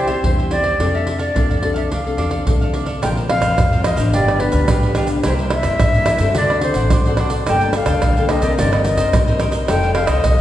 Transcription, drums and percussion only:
0.08 pandeiro, surdo
0.24 pandeiro, surdo
0.39 pandeiro
0.51 pandeiro
0.64 pandeiro, surdo
0.80 pandeiro, surdo
0.95 pandeiro
1.07 pandeiro
1.19 pandeiro
1.36 pandeiro, surdo
1.51 pandeiro
1.63 pandeiro
1.76 pandeiro, surdo
1.92 pandeiro, surdo
2.07 pandeiro, surdo
2.18 pandeiro
2.31 pandeiro, surdo
2.47 pandeiro, surdo
2.62 pandeiro
2.74 pandeiro
2.86 pandeiro, surdo
3.03 pandeiro, tamborim, shaker, surdo
3.17 pandeiro, shaker
3.29 pandeiro, tamborim
3.42 pandeiro, tamborim, shaker, surdo
3.58 pandeiro, tamborim, shaker, surdo
3.73 pandeiro, shaker
3.84 pandeiro, tamborim, shaker, surdo
3.97 pandeiro, shaker, surdo
4.13 pandeiro, shaker, surdo
4.28 pandeiro, tamborim, shaker
4.40 pandeiro
4.52 pandeiro, shaker, surdo
4.68 pandeiro, tamborim, shaker, surdo
4.83 pandeiro, shaker
4.95 pandeiro, tamborim, shaker
5.07 pandeiro, shaker
5.23 pandeiro, tamborim, shaker, surdo
5.39 pandeiro, shaker
5.50 pandeiro, tamborim
5.63 pandeiro, tamborim, shaker, surdo
5.80 pandeiro, tamborim, shaker, surdo
5.94 pandeiro, shaker
6.06 pandeiro, tamborim, shaker, surdo
6.18 pandeiro, shaker, surdo
6.35 pandeiro, shaker, surdo
6.50 pandeiro, tamborim, shaker
6.61 pandeiro
6.74 pandeiro, shaker, surdo
6.90 pandeiro, tamborim, shaker, surdo
7.06 pandeiro, shaker
7.17 pandeiro, tamborim
7.30 pandeiro, shaker
7.47 pandeiro, tamborim, shaker, surdo
7.61 pandeiro, shaker
7.73 pandeiro, tamborim, shaker
7.86 pandeiro, tamborim, shaker, surdo
8.02 pandeiro, tamborim, shaker, surdo
8.17 pandeiro, shaker
8.29 pandeiro, tamborim, surdo
8.42 pandeiro, shaker, surdo
8.59 pandeiro, shaker, surdo
8.73 pandeiro, tamborim, shaker
8.84 pandeiro, shaker
8.97 pandeiro, shaker, surdo
9.13 pandeiro, tamborim, shaker, surdo
9.28 pandeiro, shaker
9.40 pandeiro, tamborim, shaker
9.52 pandeiro, shaker
9.68 pandeiro, tamborim, shaker, surdo
9.83 pandeiro, shaker
9.95 pandeiro, tamborim
10.07 pandeiro, tamborim, shaker, surdo
10.24 pandeiro, tamborim, shaker, surdo

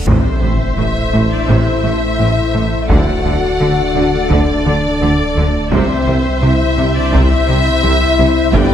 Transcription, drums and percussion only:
0.07 taiko
0.42 taiko low
1.48 taiko
2.90 taiko
3.25 taiko low
4.31 taiko
5.72 taiko
6.08 taiko low
7.13 taiko
8.54 taiko

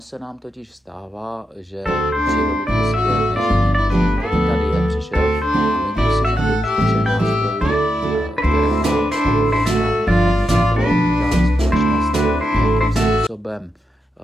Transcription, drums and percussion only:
8.43 brush sweep
8.84 snare, hi-hat pedal
9.11 snare
9.25 brush sweep
9.66 snare, hi-hat pedal
10.07 brush sweep
10.48 snare, hi-hat pedal
10.90 brush sweep
11.31 snare, hi-hat pedal
11.59 snare
11.73 brush sweep
12.14 snare, hi-hat pedal
12.55 brush sweep
12.96 snare, hi-hat pedal
13.23 snare

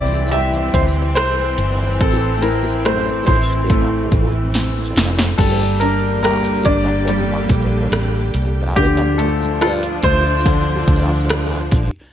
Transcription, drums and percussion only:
0.32 closed hi-hat
0.74 kick, closed hi-hat
1.16 cross-stick, closed hi-hat
1.58 closed hi-hat
2.01 kick, closed hi-hat
2.42 closed hi-hat
2.85 cross-stick, closed hi-hat
3.27 kick, closed hi-hat
3.70 kick, closed hi-hat
4.12 kick, closed hi-hat
4.54 snare, closed hi-hat
4.96 snare, closed hi-hat
5.19 snare
5.38 kick, crash
5.59 closed hi-hat
5.81 closed hi-hat
6.24 cross-stick, closed hi-hat
6.45 closed hi-hat
6.65 kick, closed hi-hat
7.08 closed hi-hat
7.49 kick, closed hi-hat
7.92 cross-stick, closed hi-hat
8.34 closed hi-hat
8.77 kick, closed hi-hat
8.97 closed hi-hat
9.19 closed hi-hat
9.61 cross-stick, closed hi-hat
9.83 closed hi-hat
10.03 kick, closed hi-hat
10.46 kick, closed hi-hat
10.88 kick, closed hi-hat
11.30 cross-stick, closed hi-hat
11.71 kick, closed hi-hat

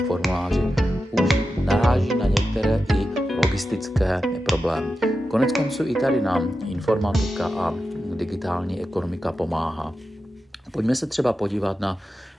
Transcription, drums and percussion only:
0.24 finger snap, kick
0.77 kick
1.31 finger snap, kick
1.84 kick
2.37 finger snap, kick
2.90 kick
3.43 finger snap, kick
3.96 kick
4.49 finger snap, kick
5.55 finger snap
6.61 high tom
6.75 mid tom
6.88 mid tom
7.01 floor tom
7.15 kick, crash

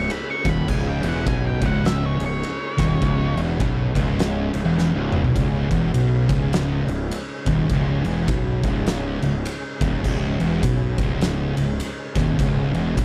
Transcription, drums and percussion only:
0.10 ride
0.45 kick, snare, ride
0.68 kick, crash
1.03 ride
1.26 kick, ride
1.62 kick, ride
1.85 snare, ride
2.20 ride
2.43 ride
2.78 kick, snare, ride
3.02 kick, ride
3.37 ride
3.60 kick, ride
3.95 kick, ride
4.19 snare, ride
4.54 ride
4.78 snare
5.12 mid tom
5.24 floor tom
5.36 kick, ride
5.71 kick, ride
5.94 ride
6.29 kick, ride
6.53 snare, ride
6.88 ride
7.11 ride
7.46 kick, ride
7.69 kick, ride
8.05 ride
8.28 kick, ride
8.63 kick, ride
8.86 snare, ride
9.22 ride
9.45 ride
9.81 kick, ride
10.04 kick, crash
10.40 ride
10.63 kick, ride
10.98 kick, ride
11.21 snare, ride
11.57 ride
11.80 ride
12.15 kick, snare, ride
12.39 kick, ride
12.74 ride
12.97 kick, ride

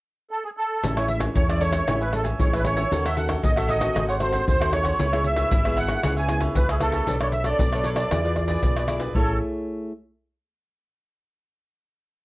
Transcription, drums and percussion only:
0.84 pandeiro, shaker, surdo
0.97 pandeiro, tamborim, shaker
1.08 pandeiro, shaker
1.20 pandeiro, tamborim, shaker, surdo
1.35 pandeiro, shaker, surdo
1.50 pandeiro, tamborim, shaker
1.61 pandeiro, shaker
1.73 pandeiro, tamborim, shaker, surdo
1.88 pandeiro, tamborim, shaker, surdo
2.01 pandeiro, shaker
2.13 pandeiro, tamborim, shaker
2.25 pandeiro, shaker, surdo
2.39 pandeiro, shaker, surdo
2.53 pandeiro, tamborim, shaker
2.64 pandeiro, tamborim, shaker
2.77 pandeiro, shaker, surdo
2.92 pandeiro, shaker, surdo
3.05 pandeiro, tamborim, shaker
3.17 pandeiro, shaker
3.29 pandeiro, tamborim, shaker, surdo
3.43 pandeiro, shaker, surdo
3.57 pandeiro, tamborim, shaker
3.69 pandeiro, shaker
3.81 pandeiro, tamborim, shaker, surdo
3.96 pandeiro, tamborim, shaker, surdo
4.09 pandeiro, shaker
4.20 pandeiro, tamborim, shaker
4.32 pandeiro, shaker, surdo
4.48 pandeiro, shaker, surdo
4.62 pandeiro, tamborim, shaker
4.73 pandeiro, tamborim
4.85 pandeiro, shaker, surdo
4.99 pandeiro, shaker, surdo
5.13 pandeiro, tamborim, shaker
5.24 pandeiro, shaker
5.36 pandeiro, tamborim, shaker, surdo
5.51 pandeiro, shaker, surdo
5.65 pandeiro, tamborim, shaker
5.76 pandeiro
5.89 pandeiro, tamborim, shaker, surdo
6.03 pandeiro, tamborim, shaker, surdo
6.17 pandeiro, shaker
6.29 pandeiro, tamborim
6.41 pandeiro, shaker, surdo
6.55 pandeiro, shaker, surdo
6.69 pandeiro, tamborim, shaker
6.81 pandeiro, tamborim
6.92 pandeiro, shaker, surdo
7.07 pandeiro, shaker, surdo
7.21 pandeiro, tamborim, shaker
7.32 pandeiro, shaker
7.44 pandeiro, tamborim, shaker, surdo
7.59 pandeiro, shaker, surdo
7.73 pandeiro, tamborim, shaker
7.84 pandeiro
7.96 pandeiro, tamborim, shaker, surdo
8.11 pandeiro, tamborim, shaker, surdo
8.25 pandeiro, shaker
8.36 pandeiro, tamborim, shaker, surdo
8.48 pandeiro, shaker, surdo
8.63 pandeiro, shaker, surdo
8.76 pandeiro, tamborim, shaker
8.88 pandeiro, tamborim, shaker
9.00 pandeiro, shaker, surdo
9.15 surdo

